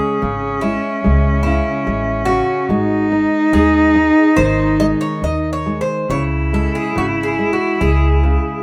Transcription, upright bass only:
0.23 0.76 G#1 medium
1.06 1.59 C#2 medium
1.87 2.41 A1 medium
2.69 3.24 G#1 medium
3.53 4.08 D#2 medium
4.38 4.93 G#1 medium
5.22 5.78 D#2 medium
6.10 6.66 C#2 medium
6.97 7.52 G#1 medium
7.81 8.36 C#2 medium

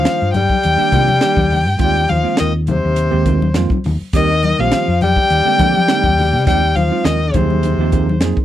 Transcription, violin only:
0.00 0.32 F5 medium
0.33 1.76 G5 loud
1.80 2.11 G5 loud
2.09 2.39 F5 medium
2.40 2.53 D#5 medium
2.69 3.52 C5 medium
4.15 4.61 D#5 medium
4.60 5.01 F5 medium
5.02 6.44 G5 loud
6.48 6.77 G5 loud
6.76 7.06 F5 medium
7.05 7.36 D#5 medium
7.35 8.23 C5 medium

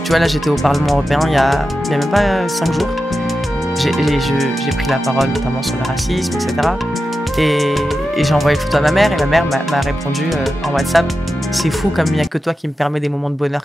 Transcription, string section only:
0.00 2.12 D#3 medium
0.00 2.12 F3 medium
0.00 2.12 G#3 medium
2.16 7.23 A#3 medium
2.16 7.23 D4 medium
2.16 7.23 G5 medium
7.26 12.27 F3 medium
7.26 12.27 G#3 medium
7.26 9.79 D#4 medium
9.82 12.27 F4 medium

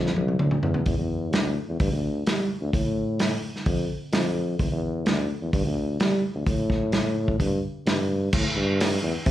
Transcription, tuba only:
0.00 0.15 F2 medium
0.16 0.37 C2 medium
0.40 0.61 D2 medium
0.63 0.84 E2 medium
0.87 0.97 E2 medium
0.98 1.35 E2 medium
1.33 1.55 D2 medium
1.69 1.79 E2 medium
1.80 1.91 G2 loud
1.92 2.24 D2 medium
2.27 2.48 G3 medium
2.61 2.72 D2 medium
2.73 3.35 A2 medium
3.66 3.88 F2 medium
4.12 4.56 F2 medium
4.60 4.70 E2 medium
4.72 5.09 E2 medium
5.07 5.29 D2 medium
5.42 5.52 E2 medium
5.53 5.64 G2 medium
5.65 5.98 D2 medium
6.01 6.22 G3 loud
6.35 6.46 D2 medium
6.47 7.36 A2 medium
7.40 7.61 G2 medium
7.86 8.30 G2 medium
8.33 8.44 A2 medium
8.56 9.00 G2 medium
9.03 9.14 E2 loud
9.26 9.31 C3 loud

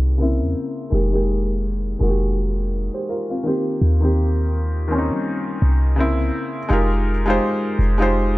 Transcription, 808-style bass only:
0.00 0.42 C2 loud
0.41 0.55 E2 medium
0.92 1.96 F1 loud
2.01 2.90 F1 loud
3.81 5.12 D#2 loud
5.11 5.59 G3 loud
5.62 6.31 C2 loud
6.70 7.40 F1 loud
7.79 8.37 F1 loud

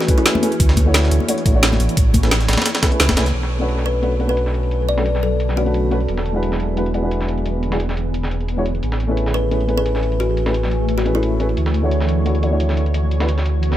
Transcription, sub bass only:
0.60 1.10 D2 loud
1.11 1.20 D2 loud
1.46 1.79 A1 medium
1.80 1.88 A1 loud
1.97 2.47 A1 loud
2.48 2.57 A1 loud
3.00 3.08 C#2 loud
3.09 3.19 E1 loud
3.17 3.33 C#2 medium
3.34 6.07 B1 medium
6.09 8.81 E1 medium
8.83 11.56 A1 medium
11.57 13.77 D2 medium

